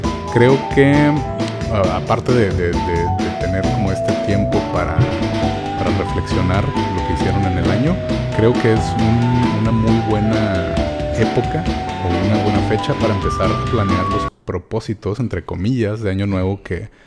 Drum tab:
RD |----------------|----------------|----------------|x-x-x-x-x-x-x-x-|
HH |x-x-x-x-x-x-x-x-|x-x-x-x-x-x-x-x-|x-x-x-x-x-x-----|----------------|
SD |o--oo---o---o---|o---o---o---o---|o---o---o---oooo|o--oo---o---o---|
BD |o-----o-o-o---o-|o-----o-o-o---o-|o-----o-o-o-----|o-----o-o-------|

RD |x-x-x-x-x-x-x-x-|x-x-x-x-x-x-x-x-|x-x-x-x-x-x-----|x-x-x-x-x-x-x-x-|
HH |----------------|----------------|----------------|----------------|
SD |o---o---o---o---|o--oo---o---o---|o--oo---o---oooo|o--oo---o---o---|
BD |o-----o-o-----o-|------o-o-------|o-o---o-o-------|o-----o-o-------|